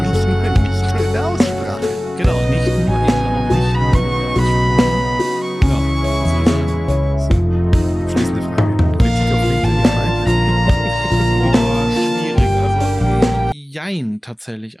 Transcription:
0.00 2.21 C#3 medium
0.00 2.21 F#3 medium
0.00 2.21 A3 medium
0.00 0.54 C#4 medium
0.00 2.21 F#4 medium
0.00 0.12 A4 medium
0.00 1.83 F#5 medium
0.13 0.52 F#1 loud
0.13 0.96 A4 medium
0.13 hi-hat pedal medium
0.13 open hi-hat medium
0.55 2.21 F#1 loud
0.55 2.21 C#4 medium
0.55 kick medium
0.55 hi-hat pedal medium
0.55 open hi-hat medium
0.97 1.81 A4 medium
0.97 hi-hat pedal medium
0.97 open hi-hat medium
1.40 2.22 C#5 medium
1.40 snare loud
1.40 hi-hat pedal medium
1.40 open hi-hat medium
1.82 2.23 A4 medium
1.82 snare soft
1.82 hi-hat pedal medium
1.82 open hi-hat medium
2.24 2.84 B1 loud
2.24 5.60 C#3 medium
2.24 5.59 F#3 medium
2.24 3.07 B3 medium
2.24 5.60 B3 medium
2.24 5.59 D#4 medium
2.24 2.85 D#5 medium
2.24 kick loud
2.24 hi-hat pedal medium
2.24 open hi-hat loud
2.66 3.48 F#4 medium
2.66 hi-hat pedal medium
2.66 open hi-hat medium
2.88 3.47 A1 medium
2.88 3.55 G#5 loud
3.08 3.90 B3 medium
3.08 snare loud
3.08 hi-hat pedal medium
3.08 open hi-hat medium
3.50 4.32 B1 loud
3.50 4.34 F#4 medium
3.50 3.76 A5 loud
3.50 hi-hat pedal medium
3.50 open hi-hat medium
3.75 3.96 B5 medium
3.92 4.76 B3 medium
3.92 4.39 C#6 loud
3.92 kick medium
3.92 hi-hat pedal medium
3.92 open hi-hat medium
4.35 5.16 B1 medium
4.35 5.18 F#4 medium
4.35 5.42 B5 loud
4.35 hi-hat pedal medium
4.35 open hi-hat medium
4.77 5.60 B3 medium
4.77 snare loud
4.77 hi-hat pedal medium
4.77 open hi-hat medium
5.19 5.61 F#4 medium
5.19 hi-hat pedal medium
5.19 open hi-hat medium
5.44 7.08 C#6 loud
5.61 6.22 C#2 loud
5.61 7.30 C#3 medium
5.61 7.29 E3 medium
5.61 7.29 G#3 medium
5.61 7.27 C#4 medium
5.61 7.30 E4 medium
5.61 kick loud
5.61 hi-hat pedal medium
5.61 open hi-hat loud
6.03 6.87 C#5 medium
6.03 hi-hat pedal medium
6.03 open hi-hat medium
6.25 6.85 E2 medium
6.25 open hi-hat medium
6.46 7.28 G#4 medium
6.46 snare loud
6.46 hi-hat pedal medium
6.46 open hi-hat medium
6.67 hi-hat pedal medium
6.88 7.28 C#2 loud
6.88 7.30 C#5 medium
6.88 hi-hat pedal medium
6.88 open hi-hat medium
7.30 8.96 F1 loud
7.30 8.99 C3 medium
7.30 8.96 F3 medium
7.30 8.99 F3 medium
7.30 8.99 A3 medium
7.30 8.99 D#4 loud
7.30 kick medium
7.30 hi-hat pedal medium
7.30 open hi-hat medium
7.72 8.56 D#4 medium
7.72 kick medium
7.72 hi-hat pedal medium
7.72 open hi-hat medium
8.15 8.97 C4 medium
8.15 snare medium
8.57 8.99 D#4 medium
8.57 mid tom medium
8.79 floor tom medium
9.00 9.60 A#1 loud
9.00 12.35 D3 medium
9.00 12.35 F3 medium
9.00 11.51 A#3 medium
9.00 13.52 A#3 medium
9.00 12.35 F4 medium
9.00 9.66 F5 loud
9.00 kick loud
9.00 crash loud
9.42 10.25 F4 medium
9.42 hi-hat pedal medium
9.42 open hi-hat medium
9.63 10.23 A1 medium
9.63 10.27 A5 loud
9.84 10.66 D5 medium
9.84 snare loud
9.84 hi-hat pedal medium
9.84 open hi-hat loud
10.26 11.07 A#1 loud
10.26 11.09 F4 medium
10.26 11.54 A#5 loud
10.26 hi-hat pedal medium
10.26 open hi-hat medium
10.68 12.34 D5 medium
10.68 kick loud
10.68 hi-hat pedal medium
10.68 open hi-hat medium
11.10 11.92 A#1 loud
11.10 11.94 F4 medium
11.10 hi-hat pedal medium
11.10 open hi-hat medium
11.53 12.35 A#3 medium
11.53 12.37 A5 loud
11.53 snare loud
11.53 hi-hat pedal medium
11.53 open hi-hat loud
11.75 open hi-hat medium
11.96 12.37 F4 medium
11.96 hi-hat pedal medium
11.96 open hi-hat medium
12.17 hi-hat pedal medium
12.37 12.98 G1 loud
12.37 13.52 D3 medium
12.37 13.52 G3 medium
12.37 13.52 G4 loud
12.37 12.97 G5 loud
12.37 kick loud
12.37 hi-hat pedal medium
12.37 open hi-hat loud
12.80 13.52 D4 medium
12.80 hi-hat pedal medium
12.80 open hi-hat medium
13.00 13.52 A#1 loud
13.00 13.52 G5 loud
13.22 13.52 A#4 medium
13.22 snare loud
13.22 hi-hat pedal medium
13.22 open hi-hat loud

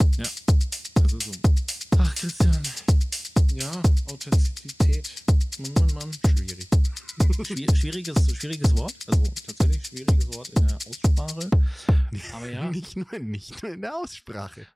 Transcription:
0.00 kick loud
0.00 shaker medium
0.13 shaker soft
0.24 open hi-hat loud
0.24 shaker soft
0.37 shaker soft
0.48 kick loud
0.48 shaker medium
0.61 shaker soft
0.72 open hi-hat medium
0.72 shaker medium
0.85 shaker soft
0.96 kick loud
0.96 shaker medium
1.09 shaker soft
1.20 open hi-hat loud
1.20 shaker soft
1.33 shaker soft
1.44 kick loud
1.44 shaker medium
1.57 shaker soft
1.68 open hi-hat medium
1.68 shaker medium
1.81 shaker soft
1.92 kick loud
1.92 shaker medium
2.05 shaker soft
2.16 open hi-hat loud
2.16 shaker soft
2.29 shaker soft
2.40 kick loud
2.40 shaker medium
2.53 shaker soft
2.64 open hi-hat medium
2.64 shaker soft
2.77 shaker soft
2.88 kick loud
2.88 shaker medium
3.01 shaker soft
3.12 open hi-hat loud
3.12 shaker soft
3.25 shaker soft
3.36 kick loud
3.36 shaker medium
3.49 shaker soft
3.61 open hi-hat medium
3.61 shaker soft
3.73 shaker soft
3.84 kick loud
3.84 shaker medium
3.97 shaker soft
4.09 shaker soft
4.21 shaker soft
4.32 kick loud
4.32 shaker medium
4.45 shaker soft
4.56 shaker soft
4.69 shaker soft
4.80 kick loud
4.80 shaker medium
4.93 shaker soft
5.04 shaker soft
5.17 shaker soft
5.28 kick loud
5.28 shaker medium
5.41 shaker soft
5.52 shaker soft
5.65 shaker soft
5.76 kick loud
5.76 shaker medium
5.89 shaker soft
6.00 shaker soft
6.13 shaker soft
6.24 kick loud
6.24 shaker medium
6.37 shaker soft
6.48 shaker soft
6.61 shaker soft
6.72 kick loud
6.72 shaker medium
6.85 shaker soft
6.96 shaker soft
7.09 shaker soft
7.20 kick loud
7.20 shaker medium
7.33 shaker soft
7.44 shaker medium
7.57 shaker soft
7.68 kick loud
7.68 shaker medium
7.81 shaker soft
7.92 shaker soft
8.05 shaker soft
8.16 kick loud
8.16 shaker medium
8.29 shaker soft
8.40 shaker soft
8.53 shaker soft
8.64 kick loud
8.64 shaker medium
8.77 shaker soft
8.88 shaker medium
9.01 shaker soft
9.12 kick loud
9.12 shaker medium
9.25 shaker soft
9.36 shaker medium
9.49 shaker soft
9.60 kick loud
9.60 shaker medium
9.73 shaker soft
9.84 shaker soft
9.97 shaker soft
10.08 kick loud
10.08 shaker medium
10.21 shaker soft
10.32 shaker soft
10.45 shaker soft
10.56 kick loud
10.56 shaker medium
10.69 shaker soft
10.80 shaker medium
10.93 shaker soft
11.04 kick loud
11.04 shaker medium
11.17 shaker soft
11.28 shaker medium
11.41 shaker soft
11.52 kick loud
11.89 kick loud

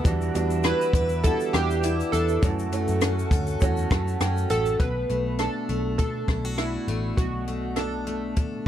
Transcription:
0.00 0.35 B3 medium
0.00 0.38 E4 medium
0.00 0.12 A4 medium
0.00 2.39 B4 medium
0.04 0.29 E2 loud
0.04 2.46 E3 medium
0.04 0.32 G3 medium
0.04 0.32 B3 medium
0.04 0.32 D4 medium
0.04 0.33 F#4 loud
0.04 2.40 E5 medium
0.04 2.40 D6 medium
0.04 4.76 E6 medium
0.04 kick loud
0.04 closed hi-hat medium
0.04 shaker medium
0.21 shaker medium
0.21 shaker soft
0.34 0.72 E2 loud
0.34 1.16 G3 medium
0.34 1.16 B3 medium
0.34 1.53 D4 medium
0.34 1.17 D4 medium
0.34 1.17 F#4 medium
0.34 closed hi-hat medium
0.34 shaker medium
0.34 shaker soft
0.50 shaker medium
0.50 shaker soft
0.64 1.24 E4 medium
0.64 1.25 B4 loud
0.64 cross-stick medium
0.64 closed hi-hat medium
0.64 shaker medium
0.81 shaker medium
0.81 shaker soft
0.93 1.31 E2 loud
0.93 2.50 B4 medium
0.93 kick medium
0.93 closed hi-hat medium
0.93 shaker medium
1.09 shaker medium
1.11 shaker soft
1.24 2.33 G3 medium
1.24 2.33 B3 medium
1.24 2.33 D4 medium
1.24 1.83 E4 medium
1.24 1.51 A4 medium
1.24 2.34 F#5 medium
1.24 kick medium
1.24 closed hi-hat medium
1.24 shaker medium
1.40 shaker medium
1.40 shaker soft
1.53 2.01 E2 medium
1.53 2.12 D4 medium
1.53 2.15 G4 medium
1.53 cross-stick loud
1.53 closed hi-hat soft
1.53 shaker soft
1.70 shaker soft
1.83 3.02 E4 medium
1.83 closed hi-hat medium
1.83 shaker medium
2.00 shaker soft
2.00 shaker medium
2.12 2.37 E2 medium
2.12 2.49 D4 medium
2.12 4.16 A4 medium
2.12 closed hi-hat medium
2.12 shaker medium
2.28 shaker medium
2.28 shaker soft
2.41 4.80 F#2 medium
2.41 2.66 F#2 loud
2.41 2.69 A3 medium
2.41 2.70 C#4 medium
2.41 2.70 E4 medium
2.41 2.70 F#4 medium
2.41 4.77 A4 medium
2.41 4.78 F#5 medium
2.41 4.77 C#6 medium
2.41 kick loud
2.41 closed hi-hat medium
2.41 shaker medium
2.59 shaker medium
2.59 shaker soft
2.72 3.54 A3 medium
2.72 3.90 A3 medium
2.72 3.54 C#4 medium
2.72 3.54 E4 medium
2.72 3.55 F#4 medium
2.72 closed hi-hat medium
2.72 shaker medium
2.72 shaker soft
2.88 3.23 F#2 medium
2.88 shaker medium
2.90 shaker soft
3.01 3.61 C#4 medium
3.01 cross-stick medium
3.01 closed hi-hat medium
3.01 shaker medium
3.19 shaker soft
3.19 shaker medium
3.31 3.55 D2 medium
3.31 6.28 A4 medium
3.31 kick medium
3.31 closed hi-hat medium
3.31 shaker medium
3.47 shaker medium
3.47 shaker soft
3.60 3.85 E2 loud
3.60 4.70 A3 medium
3.60 4.70 C#4 medium
3.60 4.19 C#4 medium
3.60 4.71 E4 medium
3.60 4.71 F#4 loud
3.60 kick medium
3.60 closed hi-hat medium
3.60 shaker medium
3.77 shaker medium
3.78 shaker soft
3.91 4.15 F#2 medium
3.91 4.50 A3 medium
3.91 4.19 A5 medium
3.91 kick loud
3.91 cross-stick loud
3.91 closed hi-hat soft
3.91 shaker soft
4.08 shaker soft
4.21 4.44 F#2 loud
4.21 4.87 C#4 medium
4.21 4.48 G5 medium
4.21 cross-stick medium
4.21 closed hi-hat medium
4.21 shaker medium
4.37 shaker soft
4.37 shaker medium
4.50 4.74 A1 medium
4.50 5.09 A3 medium
4.50 4.81 A4 loud
4.50 4.78 F#5 medium
4.50 closed hi-hat medium
4.50 shaker medium
4.50 shaker soft
4.66 shaker medium
4.66 shaker soft
4.80 5.04 B1 medium
4.80 7.17 B2 medium
4.80 5.35 B4 medium
4.80 kick loud
4.80 closed hi-hat medium
5.10 5.47 B1 medium
5.10 5.68 A3 soft
5.10 closed hi-hat soft
5.38 5.98 D4 medium
5.38 5.97 A4 medium
5.38 cross-stick medium
5.38 closed hi-hat medium
5.69 6.00 B1 medium
5.69 6.87 A3 soft
5.69 closed hi-hat soft
5.98 6.23 B2 medium
5.98 6.58 D4 medium
5.98 6.60 A4 medium
5.98 kick medium
5.98 closed hi-hat medium
6.28 6.76 B1 medium
6.28 6.45 E4 medium
6.28 kick medium
6.28 cross-stick medium
6.28 closed hi-hat soft
6.45 8.66 F#4 soft
6.58 7.77 D4 medium
6.58 7.19 E4 medium
6.58 cross-stick medium
6.58 closed hi-hat medium
6.88 7.12 A1 medium
6.88 7.46 A3 medium
6.88 closed hi-hat soft
7.17 8.37 B1 medium
7.17 8.67 B2 medium
7.17 7.79 F#4 medium
7.17 kick medium
7.17 closed hi-hat medium
7.47 8.06 A3 medium
7.47 closed hi-hat soft
7.76 8.36 D4 medium
7.76 8.67 A4 medium
7.76 cross-stick medium
7.76 closed hi-hat medium
8.07 8.67 A3 medium
8.07 closed hi-hat soft
8.36 8.61 A1 medium
8.36 8.67 D4 soft
8.36 kick medium
8.36 closed hi-hat medium

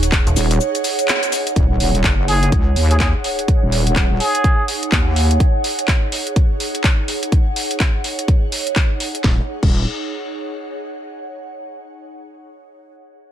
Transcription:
0.00 0.25 D#1 loud
0.00 9.23 D#4 medium
0.00 9.24 G#4 medium
0.00 9.24 C#5 medium
0.00 9.24 F#5 medium
0.00 closed hi-hat medium
0.00 cabasa soft
0.12 kick loud
0.12 clap loud
0.12 cabasa soft
0.27 0.35 D#1 loud
0.27 closed hi-hat medium
0.27 cabasa soft
0.36 0.59 D#1 loud
0.36 open hi-hat medium
0.36 cabasa medium
0.51 closed hi-hat medium
0.51 cabasa soft
0.61 cabasa soft
0.75 closed hi-hat medium
0.75 cabasa soft
0.84 open hi-hat loud
0.84 cabasa medium
0.99 closed hi-hat medium
0.99 cabasa soft
1.08 clap loud
1.08 cabasa soft
1.23 closed hi-hat soft
1.23 cabasa soft
1.32 open hi-hat medium
1.32 cabasa medium
1.47 closed hi-hat medium
1.47 cabasa soft
1.56 1.79 D#1 medium
1.56 kick loud
1.56 closed hi-hat medium
1.56 sub drop medium
1.80 2.03 D#1 medium
1.80 open hi-hat loud
1.95 closed hi-hat medium
2.04 2.51 F#1 loud
2.04 kick loud
2.04 clap loud
2.04 closed hi-hat medium
2.28 2.50 G#4 medium
2.28 open hi-hat loud
2.43 closed hi-hat medium
2.52 2.75 C#2 medium
2.52 kick loud
2.52 closed hi-hat medium
2.76 3.12 D#2 loud
2.76 open hi-hat loud
2.91 2.97 G#4 medium
2.91 closed hi-hat medium
3.00 3.10 G#4 medium
3.00 kick loud
3.00 clap loud
3.00 closed hi-hat medium
3.24 open hi-hat medium
3.39 closed hi-hat medium
3.48 kick loud
3.48 closed hi-hat medium
3.63 4.09 D#1 loud
3.72 open hi-hat loud
3.87 closed hi-hat medium
3.96 kick loud
3.96 clap loud
3.96 closed hi-hat medium
4.11 4.19 D#1 loud
4.20 4.68 G#4 medium
4.20 open hi-hat loud
4.35 closed hi-hat medium
4.44 kick loud
4.44 closed hi-hat medium
4.68 open hi-hat loud
4.83 closed hi-hat medium
4.92 5.39 D#2 loud
4.92 kick loud
4.92 clap loud
4.92 closed hi-hat medium
5.16 open hi-hat loud
5.31 closed hi-hat medium
5.40 kick loud
5.40 closed hi-hat medium
5.64 open hi-hat loud
5.79 closed hi-hat medium
5.88 kick loud
5.88 clap loud
5.88 closed hi-hat medium
6.12 open hi-hat loud
6.27 closed hi-hat medium
6.36 kick loud
6.36 closed hi-hat soft
6.60 open hi-hat loud
6.75 closed hi-hat medium
6.84 kick loud
6.84 clap loud
6.84 closed hi-hat medium
7.08 open hi-hat medium
7.23 closed hi-hat medium
7.32 kick loud
7.32 closed hi-hat medium
7.56 open hi-hat loud
7.71 closed hi-hat medium
7.80 kick loud
7.80 clap loud
7.80 closed hi-hat medium
8.04 open hi-hat loud
8.19 closed hi-hat medium
8.28 kick loud
8.28 closed hi-hat soft
8.52 open hi-hat loud
8.67 closed hi-hat medium
8.76 kick loud
8.76 clap loud
8.76 closed hi-hat soft
9.00 open hi-hat loud
9.15 closed hi-hat medium
9.24 9.40 D#1 loud
9.24 11.12 D#4 medium
9.24 kick loud
9.24 snare medium
9.33 11.12 G#4 medium
9.41 11.12 C#5 medium
9.47 11.12 F#5 medium
9.63 9.85 D#1 medium
9.63 kick loud
9.63 crash medium

